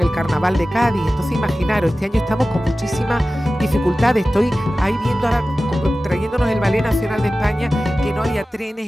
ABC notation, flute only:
X:1
M:4/4
L:1/8
Q:"Swing 16ths" 1/4=113
K:D
V:1 name="Flute"
d' b b4 z2 | e e2 g f2 a2 | b c' b4 z2 | e e2 g f f2 f |]